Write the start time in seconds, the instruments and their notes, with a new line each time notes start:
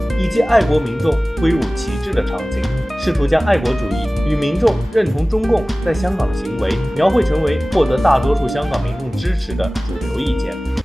Already playing: analog synth bass A#1, tine electric piano G#3 D4 F4 A#4
0.10 clean electric guitar A#3, alto saxophone C5, kick, closed hi-hat
0.24 closed hi-hat
0.35 clean electric guitar D4, closed hi-hat
0.48 analog synth bass A#1, closed hi-hat
0.61 analog synth bass A#2, clean electric guitar D4, alto saxophone A#4, kick, snare, clap, closed hi-hat
0.74 muted clean electric guitar stroke, closed hi-hat
0.86 closed hi-hat
0.99 analog synth bass G#2, clean electric guitar C4, closed hi-hat
1.12 muted clean electric guitar stroke, kick, closed hi-hat
1.25 closed hi-hat
1.37 analog synth bass A#1, clean electric guitar A#3, alto saxophone G4, closed hi-hat
1.50 clean electric guitar A#3, closed hi-hat
1.62 muted clean electric guitar stroke, kick, snare, clap, closed hi-hat
1.75 clean electric guitar C4, closed hi-hat
1.88 analog synth bass B1, clean electric guitar A#3, alto saxophone G#4, open hi-hat
2.01 closed hi-hat
2.12 analog synth bass C2, tine electric piano G3 C4 D#4 A#4, clean electric guitar C4, alto saxophone A#4, kick, closed hi-hat
2.27 muted clean electric guitar stroke, closed hi-hat
2.38 clean electric guitar D#4, alto saxophone C5, closed hi-hat
2.52 analog synth bass C2, closed hi-hat
2.64 analog synth bass C3, clean electric guitar D#4, kick, snare, clap, closed hi-hat
2.77 muted clean electric guitar stroke, closed hi-hat
2.89 alto saxophone D#5, closed hi-hat
3.03 analog synth bass C2, clean electric guitar C4, closed hi-hat
3.15 muted clean electric guitar stroke, kick, closed hi-hat
3.28 closed hi-hat
3.40 analog synth bass D#2, clean electric guitar A#3, closed hi-hat
3.54 clean electric guitar A#3, closed hi-hat
3.65 alto saxophone D#5, muted clean electric guitar stroke, kick, snare, clap, closed hi-hat
3.79 clean electric guitar C4, closed hi-hat
3.90 analog synth bass A#1, tine electric piano G#3 D4 F4 A#4, clean electric guitar A#3, alto saxophone F5, open hi-hat
4.04 alto saxophone D5, closed hi-hat
4.16 clean electric guitar A#3, kick, closed hi-hat
4.30 muted clean electric guitar stroke, closed hi-hat
4.42 clean electric guitar D4, closed hi-hat
4.55 analog synth bass A#1, closed hi-hat
4.67 analog synth bass A#2, clean electric guitar D4, kick, snare, clap, closed hi-hat
4.81 muted clean electric guitar stroke, closed hi-hat
4.93 closed hi-hat
5.06 analog synth bass G#2, clean electric guitar C4, closed hi-hat
5.18 muted clean electric guitar stroke, kick, closed hi-hat
5.32 closed hi-hat
5.44 analog synth bass A#1, clean electric guitar A#3, alto saxophone G4, closed hi-hat
5.57 clean electric guitar G#3, closed hi-hat
5.69 muted clean electric guitar stroke, kick, snare, clap, closed hi-hat
5.82 clean electric guitar A#3, closed hi-hat
5.94 analog synth bass B1, clean electric guitar G3, alto saxophone G#4, open hi-hat
6.07 closed hi-hat
6.19 analog synth bass C2, tine electric piano G3 C4 D#4 A#4, clean electric guitar C4, kick, closed hi-hat
6.33 muted clean electric guitar stroke, closed hi-hat
6.45 clean electric guitar D#4, alto saxophone A#4, closed hi-hat
6.59 analog synth bass C2, closed hi-hat
6.70 analog synth bass C3, clean electric guitar D#4, kick, snare, clap, closed hi-hat
6.84 muted clean electric guitar stroke, closed hi-hat
6.96 alto saxophone C5, closed hi-hat
7.09 analog synth bass C2, clean electric guitar C4, closed hi-hat
7.21 muted clean electric guitar stroke, kick, closed hi-hat
7.35 closed hi-hat
7.47 analog synth bass D#2, clean electric guitar A#3, closed hi-hat
7.60 clean electric guitar A#3, closed hi-hat
7.72 alto saxophone D5, kick, snare, clap, closed hi-hat
7.86 clean electric guitar C4, closed hi-hat
7.97 analog synth bass A#1, tine electric piano G#3 D4 F4 A#4, clean electric guitar A#3, open hi-hat
8.11 closed hi-hat
8.23 clean electric guitar A#3, alto saxophone F5, kick, closed hi-hat
8.37 muted clean electric guitar stroke, closed hi-hat
8.49 clean electric guitar D4, closed hi-hat
8.62 analog synth bass A#1, alto saxophone G5, closed hi-hat
8.73 analog synth bass A#2, clean electric guitar D4, alto saxophone F5, kick, snare, clap, closed hi-hat
8.82 alto saxophone D#5
8.88 alto saxophone F5, muted clean electric guitar stroke, closed hi-hat
9.00 closed hi-hat
9.13 analog synth bass G#2, clean electric guitar C4, closed hi-hat
9.25 muted clean electric guitar stroke, kick, closed hi-hat
9.38 closed hi-hat
9.50 analog synth bass A#1, clean electric guitar A#3, closed hi-hat
9.64 clean electric guitar A#3, closed hi-hat
9.75 kick, snare, clap, closed hi-hat
9.89 clean electric guitar C4, closed hi-hat
9.95 alto saxophone A4
10.01 analog synth bass B1, clean electric guitar A#3, alto saxophone A#4, open hi-hat
10.14 closed hi-hat
10.26 analog synth bass C2, tine electric piano G3 C4 D#4 A#4, clean electric guitar C4, kick, closed hi-hat
10.40 muted clean electric guitar stroke, closed hi-hat
10.52 clean electric guitar D#4, closed hi-hat
10.65 analog synth bass C2, closed hi-hat
10.77 analog synth bass C3, clean electric guitar D#4, kick, snare, clap, closed hi-hat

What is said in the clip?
以及爱国民众挥舞旗帜的场景，试图将爱国主义与民众认同中共在香港的行为描绘成为获得大多数香港民众支持的主流意见。